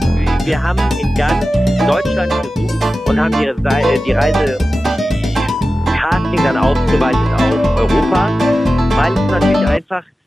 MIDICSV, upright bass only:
0, 0, Header, 1, 2, 480
1, 0, Start_track
1, 0, Key_signature, 0, "minor"
1, 0, Tempo, 254022
1, 34, Time_signature, 4, 2, 24, 8
1, 18465, End_track
2, 0, Start_track
2, 0, Title_t, "Upright bass"
2, 0, Program_c, 0, 32
2, 21, Note_on_c, 0, 28, 98
2, 660, Note_off_c, 0, 28, 0
2, 984, Note_on_c, 0, 35, 90
2, 1622, Note_off_c, 0, 35, 0
2, 1949, Note_on_c, 0, 28, 99
2, 2586, Note_off_c, 0, 28, 0
2, 2907, Note_on_c, 0, 35, 93
2, 3545, Note_off_c, 0, 35, 0
2, 3869, Note_on_c, 0, 38, 93
2, 4507, Note_off_c, 0, 38, 0
2, 4832, Note_on_c, 0, 33, 93
2, 5469, Note_off_c, 0, 33, 0
2, 5792, Note_on_c, 0, 38, 109
2, 6430, Note_off_c, 0, 38, 0
2, 6756, Note_on_c, 0, 33, 93
2, 7393, Note_off_c, 0, 33, 0
2, 7722, Note_on_c, 0, 31, 99
2, 8357, Note_off_c, 0, 31, 0
2, 8685, Note_on_c, 0, 38, 87
2, 9319, Note_off_c, 0, 38, 0
2, 9641, Note_on_c, 0, 33, 98
2, 10277, Note_off_c, 0, 33, 0
2, 10598, Note_on_c, 0, 28, 92
2, 11234, Note_off_c, 0, 28, 0
2, 11556, Note_on_c, 0, 33, 107
2, 12192, Note_off_c, 0, 33, 0
2, 12516, Note_on_c, 0, 28, 97
2, 13153, Note_off_c, 0, 28, 0
2, 13473, Note_on_c, 0, 33, 94
2, 14110, Note_off_c, 0, 33, 0
2, 14433, Note_on_c, 0, 28, 92
2, 15069, Note_off_c, 0, 28, 0
2, 15397, Note_on_c, 0, 33, 110
2, 16031, Note_off_c, 0, 33, 0
2, 16347, Note_on_c, 0, 28, 91
2, 16984, Note_off_c, 0, 28, 0
2, 17304, Note_on_c, 0, 31, 100
2, 17941, Note_off_c, 0, 31, 0
2, 18262, Note_on_c, 0, 38, 91
2, 18465, Note_off_c, 0, 38, 0
2, 18465, End_track
0, 0, End_of_file